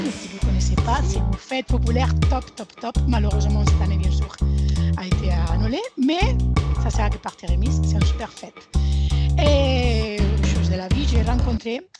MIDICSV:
0, 0, Header, 1, 3, 480
1, 0, Start_track
1, 0, Tempo, 723764
1, 36, Time_signature, 4, 2, 24, 8
1, 7679, End_track
2, 0, Start_track
2, 0, Title_t, "Fingered electric bass"
2, 0, Program_c, 0, 33
2, 282, Note_on_c, 0, 35, 92
2, 495, Note_off_c, 0, 35, 0
2, 518, Note_on_c, 0, 37, 85
2, 627, Note_off_c, 0, 37, 0
2, 645, Note_on_c, 0, 35, 85
2, 748, Note_off_c, 0, 35, 0
2, 764, Note_on_c, 0, 33, 84
2, 870, Note_off_c, 0, 33, 0
2, 1126, Note_on_c, 0, 35, 88
2, 1228, Note_off_c, 0, 35, 0
2, 1243, Note_on_c, 0, 39, 93
2, 1455, Note_off_c, 0, 39, 0
2, 1964, Note_on_c, 0, 37, 99
2, 2176, Note_off_c, 0, 37, 0
2, 2202, Note_on_c, 0, 37, 95
2, 2415, Note_off_c, 0, 37, 0
2, 2437, Note_on_c, 0, 39, 88
2, 2652, Note_off_c, 0, 39, 0
2, 2684, Note_on_c, 0, 37, 91
2, 2790, Note_off_c, 0, 37, 0
2, 2927, Note_on_c, 0, 37, 96
2, 3137, Note_off_c, 0, 37, 0
2, 3163, Note_on_c, 0, 40, 90
2, 3269, Note_off_c, 0, 40, 0
2, 3399, Note_on_c, 0, 37, 94
2, 3613, Note_off_c, 0, 37, 0
2, 3642, Note_on_c, 0, 33, 89
2, 3749, Note_off_c, 0, 33, 0
2, 4124, Note_on_c, 0, 35, 108
2, 4336, Note_off_c, 0, 35, 0
2, 4357, Note_on_c, 0, 37, 81
2, 4466, Note_off_c, 0, 37, 0
2, 4485, Note_on_c, 0, 35, 85
2, 4587, Note_off_c, 0, 35, 0
2, 4601, Note_on_c, 0, 33, 82
2, 4708, Note_off_c, 0, 33, 0
2, 4965, Note_on_c, 0, 35, 79
2, 5067, Note_off_c, 0, 35, 0
2, 5080, Note_on_c, 0, 39, 101
2, 5293, Note_off_c, 0, 39, 0
2, 5803, Note_on_c, 0, 37, 100
2, 6015, Note_off_c, 0, 37, 0
2, 6041, Note_on_c, 0, 37, 89
2, 6254, Note_off_c, 0, 37, 0
2, 6279, Note_on_c, 0, 39, 80
2, 6493, Note_off_c, 0, 39, 0
2, 6524, Note_on_c, 0, 37, 89
2, 6630, Note_off_c, 0, 37, 0
2, 6761, Note_on_c, 0, 37, 90
2, 6974, Note_off_c, 0, 37, 0
2, 7001, Note_on_c, 0, 40, 89
2, 7108, Note_off_c, 0, 40, 0
2, 7239, Note_on_c, 0, 37, 91
2, 7453, Note_off_c, 0, 37, 0
2, 7480, Note_on_c, 0, 33, 87
2, 7587, Note_off_c, 0, 33, 0
2, 7679, End_track
3, 0, Start_track
3, 0, Title_t, "Drums"
3, 36, Note_on_c, 9, 42, 82
3, 36, Note_on_c, 9, 49, 84
3, 102, Note_off_c, 9, 42, 0
3, 102, Note_off_c, 9, 49, 0
3, 158, Note_on_c, 9, 42, 48
3, 224, Note_off_c, 9, 42, 0
3, 276, Note_on_c, 9, 42, 74
3, 342, Note_off_c, 9, 42, 0
3, 404, Note_on_c, 9, 42, 34
3, 470, Note_off_c, 9, 42, 0
3, 515, Note_on_c, 9, 36, 118
3, 518, Note_on_c, 9, 37, 127
3, 518, Note_on_c, 9, 42, 76
3, 581, Note_off_c, 9, 36, 0
3, 584, Note_off_c, 9, 37, 0
3, 584, Note_off_c, 9, 42, 0
3, 639, Note_on_c, 9, 42, 55
3, 705, Note_off_c, 9, 42, 0
3, 756, Note_on_c, 9, 42, 85
3, 822, Note_off_c, 9, 42, 0
3, 880, Note_on_c, 9, 42, 35
3, 947, Note_off_c, 9, 42, 0
3, 991, Note_on_c, 9, 42, 75
3, 1057, Note_off_c, 9, 42, 0
3, 1120, Note_on_c, 9, 42, 51
3, 1186, Note_off_c, 9, 42, 0
3, 1237, Note_on_c, 9, 42, 83
3, 1303, Note_off_c, 9, 42, 0
3, 1356, Note_on_c, 9, 42, 35
3, 1422, Note_off_c, 9, 42, 0
3, 1474, Note_on_c, 9, 42, 73
3, 1475, Note_on_c, 9, 36, 109
3, 1478, Note_on_c, 9, 37, 93
3, 1540, Note_off_c, 9, 42, 0
3, 1541, Note_off_c, 9, 36, 0
3, 1545, Note_off_c, 9, 37, 0
3, 1604, Note_on_c, 9, 42, 55
3, 1670, Note_off_c, 9, 42, 0
3, 1710, Note_on_c, 9, 42, 77
3, 1777, Note_off_c, 9, 42, 0
3, 1956, Note_on_c, 9, 42, 86
3, 2022, Note_off_c, 9, 42, 0
3, 2077, Note_on_c, 9, 42, 45
3, 2143, Note_off_c, 9, 42, 0
3, 2194, Note_on_c, 9, 42, 79
3, 2260, Note_off_c, 9, 42, 0
3, 2321, Note_on_c, 9, 42, 34
3, 2388, Note_off_c, 9, 42, 0
3, 2434, Note_on_c, 9, 36, 116
3, 2436, Note_on_c, 9, 37, 114
3, 2436, Note_on_c, 9, 42, 87
3, 2500, Note_off_c, 9, 36, 0
3, 2502, Note_off_c, 9, 42, 0
3, 2503, Note_off_c, 9, 37, 0
3, 2557, Note_on_c, 9, 42, 54
3, 2623, Note_off_c, 9, 42, 0
3, 2675, Note_on_c, 9, 42, 75
3, 2742, Note_off_c, 9, 42, 0
3, 2799, Note_on_c, 9, 42, 35
3, 2865, Note_off_c, 9, 42, 0
3, 2907, Note_on_c, 9, 42, 76
3, 2973, Note_off_c, 9, 42, 0
3, 3038, Note_on_c, 9, 42, 57
3, 3104, Note_off_c, 9, 42, 0
3, 3155, Note_on_c, 9, 42, 82
3, 3222, Note_off_c, 9, 42, 0
3, 3272, Note_on_c, 9, 42, 36
3, 3338, Note_off_c, 9, 42, 0
3, 3391, Note_on_c, 9, 42, 72
3, 3394, Note_on_c, 9, 36, 100
3, 3395, Note_on_c, 9, 37, 94
3, 3457, Note_off_c, 9, 42, 0
3, 3460, Note_off_c, 9, 36, 0
3, 3462, Note_off_c, 9, 37, 0
3, 3520, Note_on_c, 9, 42, 58
3, 3586, Note_off_c, 9, 42, 0
3, 3628, Note_on_c, 9, 42, 77
3, 3694, Note_off_c, 9, 42, 0
3, 3873, Note_on_c, 9, 42, 84
3, 3939, Note_off_c, 9, 42, 0
3, 3996, Note_on_c, 9, 42, 41
3, 4062, Note_off_c, 9, 42, 0
3, 4114, Note_on_c, 9, 42, 76
3, 4180, Note_off_c, 9, 42, 0
3, 4242, Note_on_c, 9, 42, 36
3, 4308, Note_off_c, 9, 42, 0
3, 4354, Note_on_c, 9, 36, 112
3, 4356, Note_on_c, 9, 42, 93
3, 4357, Note_on_c, 9, 37, 113
3, 4420, Note_off_c, 9, 36, 0
3, 4422, Note_off_c, 9, 42, 0
3, 4423, Note_off_c, 9, 37, 0
3, 4477, Note_on_c, 9, 42, 58
3, 4543, Note_off_c, 9, 42, 0
3, 4595, Note_on_c, 9, 42, 77
3, 4662, Note_off_c, 9, 42, 0
3, 4720, Note_on_c, 9, 42, 39
3, 4786, Note_off_c, 9, 42, 0
3, 4830, Note_on_c, 9, 42, 79
3, 4896, Note_off_c, 9, 42, 0
3, 4959, Note_on_c, 9, 42, 53
3, 5025, Note_off_c, 9, 42, 0
3, 5078, Note_on_c, 9, 42, 78
3, 5144, Note_off_c, 9, 42, 0
3, 5195, Note_on_c, 9, 42, 35
3, 5262, Note_off_c, 9, 42, 0
3, 5313, Note_on_c, 9, 42, 75
3, 5315, Note_on_c, 9, 36, 95
3, 5317, Note_on_c, 9, 37, 94
3, 5379, Note_off_c, 9, 42, 0
3, 5381, Note_off_c, 9, 36, 0
3, 5384, Note_off_c, 9, 37, 0
3, 5441, Note_on_c, 9, 42, 54
3, 5508, Note_off_c, 9, 42, 0
3, 5551, Note_on_c, 9, 42, 83
3, 5617, Note_off_c, 9, 42, 0
3, 5794, Note_on_c, 9, 42, 81
3, 5860, Note_off_c, 9, 42, 0
3, 5918, Note_on_c, 9, 42, 42
3, 5984, Note_off_c, 9, 42, 0
3, 6036, Note_on_c, 9, 42, 82
3, 6102, Note_off_c, 9, 42, 0
3, 6164, Note_on_c, 9, 42, 33
3, 6230, Note_off_c, 9, 42, 0
3, 6275, Note_on_c, 9, 36, 118
3, 6278, Note_on_c, 9, 37, 112
3, 6278, Note_on_c, 9, 42, 85
3, 6341, Note_off_c, 9, 36, 0
3, 6344, Note_off_c, 9, 37, 0
3, 6344, Note_off_c, 9, 42, 0
3, 6399, Note_on_c, 9, 42, 54
3, 6465, Note_off_c, 9, 42, 0
3, 6517, Note_on_c, 9, 46, 54
3, 6583, Note_off_c, 9, 46, 0
3, 6641, Note_on_c, 9, 42, 37
3, 6708, Note_off_c, 9, 42, 0
3, 6749, Note_on_c, 9, 42, 82
3, 6758, Note_on_c, 9, 38, 59
3, 6815, Note_off_c, 9, 42, 0
3, 6824, Note_off_c, 9, 38, 0
3, 6880, Note_on_c, 9, 42, 53
3, 6919, Note_on_c, 9, 38, 63
3, 6947, Note_off_c, 9, 42, 0
3, 6985, Note_off_c, 9, 38, 0
3, 6998, Note_on_c, 9, 42, 82
3, 7065, Note_off_c, 9, 42, 0
3, 7233, Note_on_c, 9, 42, 76
3, 7235, Note_on_c, 9, 36, 106
3, 7238, Note_on_c, 9, 38, 73
3, 7299, Note_off_c, 9, 42, 0
3, 7301, Note_off_c, 9, 36, 0
3, 7305, Note_off_c, 9, 38, 0
3, 7363, Note_on_c, 9, 42, 56
3, 7397, Note_on_c, 9, 43, 96
3, 7430, Note_off_c, 9, 42, 0
3, 7463, Note_off_c, 9, 43, 0
3, 7471, Note_on_c, 9, 42, 75
3, 7537, Note_off_c, 9, 42, 0
3, 7555, Note_on_c, 9, 43, 96
3, 7622, Note_off_c, 9, 43, 0
3, 7679, End_track
0, 0, End_of_file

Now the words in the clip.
mais si vous ne connaissez pas, c'est une fête populaire top, top, top. Malheureusement, cette année, bien sûr, a été annulée, mais ça sert à que partir remise, c'est une super fête. Et chose de la vie, j'ai rencontré